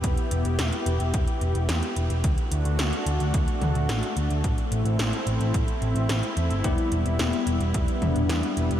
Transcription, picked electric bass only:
X:1
M:4/4
L:1/16
Q:1/4=109
K:Em
V:1 name="Picked electric bass" clef=bass
z2 E,,, E,,, E,,, z E,,, E,,, E,,, z E,,, E,,, E,, z E,,, E,,, | D,, z D,, D,, D,, z D,, D,, D,, z D,, D,, A,,, z D,, D,, | A,,, z A,,, A,,, A,,, z A,,, A,,, A,,, z A,,, A,,, A,,, z E,, G,,, | E,,, z E,,, E,,, E,,, z E,,, E,,, E,,, z E,,, E,,, E,, z E,,, E,,, |]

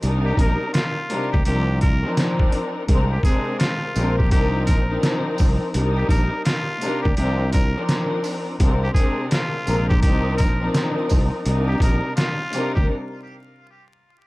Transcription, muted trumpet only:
X:1
M:4/4
L:1/16
Q:"Swing 16ths" 1/4=84
K:Cm
V:1 name="Muted trumpet"
z G B2 F3 G G2 B2 z4 | z G A2 F3 G G2 B2 z4 | z G B2 F3 G G2 B2 z4 | z G A2 F3 G G2 B2 z4 |
z G B2 F3 G z8 |]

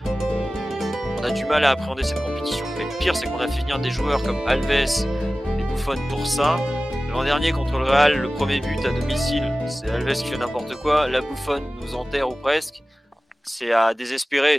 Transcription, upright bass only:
X:1
M:4/4
L:1/8
Q:"Swing" 1/4=245
K:Am
V:1 name="Upright bass" clef=bass
A,,,4 E,,4 | A,,,4 E,,4 | D,,4 A,,,4 | D,,2 D,,2 C,,2 B,,,2 |
A,,,4 E,,,4 | A,,,4 E,,,4 | E,,,4 B,,,4 | E,,,4 B,,,4 |
A,,,2 A,,,2 G,,,2 F,,,2 | E,,,4 B,,,4 | B,,,4 F,,,4 | F,,,4 G,,,2 F,,,2 |
E,,,4 G,,,2 A,,,2 | _B,,,4 F,,,4 |]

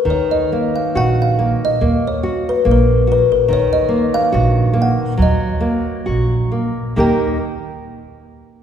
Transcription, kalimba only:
X:1
M:2/4
L:1/16
Q:1/4=70
K:Ebm
V:1 name="Kalimba"
d e2 f g f2 e- | e d2 c B2 c B | d e2 f3 g2 | e6 z2 |
=g2 z6 |]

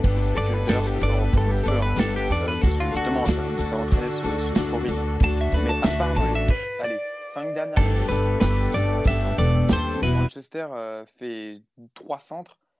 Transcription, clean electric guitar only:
X:1
M:4/4
L:1/16
Q:1/4=93
K:G
V:1 name="Clean electric guitar"
z2 d B A G d B A G d B A G d B | A =F ^F2 z12 | a e B a e B a e B2 d6 | A2 B2 B2 d2 e2 d2 c2 B2 |]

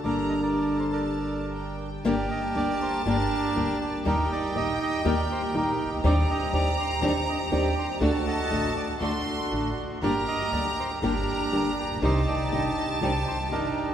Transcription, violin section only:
X:1
M:4/4
L:1/8
Q:1/4=120
K:Gm
V:1 name="Violin section"
b2 a4 g2 | a8 | g8 | b8 |
a4 c'3 z | b4 b4 | a8 |]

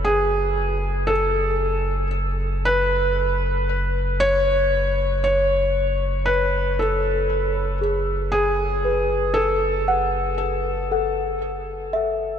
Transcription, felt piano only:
X:1
M:4/4
L:1/8
Q:1/4=58
K:F#m
V:1 name="Felt piano"
G2 A2 z B3 | c2 c2 B A2 z | G2 A2 z4 |]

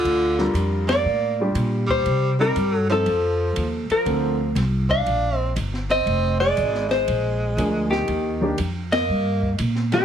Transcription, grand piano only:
X:1
M:4/4
L:1/8
Q:"Swing" 1/4=119
K:Gm
V:1 name="Grand piano"
z [G,DFB]3 z [G,DFG]3 | z [G,CEB] z [F,CEc] z4 | [D,B,CA] z6 z | z6 [F,B,D_A]2 |
z [E,B,DG] z4 z [E,A,CG] |]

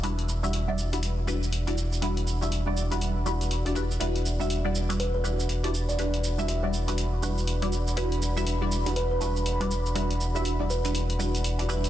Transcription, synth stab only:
X:1
M:4/4
L:1/16
Q:"Swing 16ths" 1/4=121
K:Em
V:1 name="Synth stab"
[G,DEFB]3 [G,DEFe]2 [G,DEFd]2 [G,DEFB]3 [G,DEFB]3 [G,DEFd] z2 | [G,DEFB]3 [G,DEFe]2 [G,DEFd]2 [G,DEFB]3 [G,DEFB]3 [G,DEFd] [G,DEFB] z | [G,DEFB]3 [G,DEFe]2 [G,DEFd]2 [G,DEFB]3 [G,DEFB]3 [G,DEFd] z2 | [G,DEFB]3 [G,DEFe]2 [G,DEFd]2 [G,DEFB]3 [G,DEFB]3 [G,DEFd] z2 |
[G,DEFB]3 [G,DEFe]2 [G,DEFd]2 [G,DEFB]3 [G,DEFB]3 [G,DEFd] z2 | [G,DEFB]3 [G,DEFe]2 [G,DEFd]2 [G,DEFB]3 [G,DEFB]3 [G,DEFd] [G,DEFB] z |]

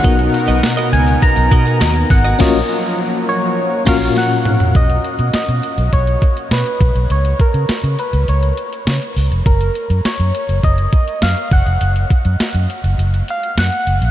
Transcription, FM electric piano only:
X:1
M:4/4
L:1/8
Q:1/4=102
K:Gb
V:1 name="FM electric piano"
[CEGB]8 | [B,,DFGB] z4 [B,,DFGB] z2 | z8 | z8 |
z8 | z8 |]
V:2 name="FM electric piano" clef=bass
C,3 z4 z | z8 | z8 | z8 |
z8 | z8 |]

